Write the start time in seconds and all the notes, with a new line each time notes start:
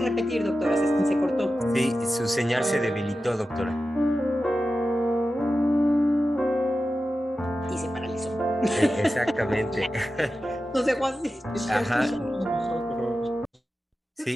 Already playing: D#2 F4
0.31 D#4
0.63 D4 G4 A#4 D#5
1.27 C4
1.60 A#2 A#3
2.57 G4 A#4 D#5
3.50 D#2
3.96 D4
4.20 C4
4.43 A#3 F#4 C5
5.38 D#2 D4
6.36 C4 F#4 C5
7.38 F2 A3
8.39 F4 C5 F5
9.40 C2
10.43 F4 C5 F5
11.44 A#1
11.95 D4
12.21 C4
12.44 A#3 F4 A#4 F5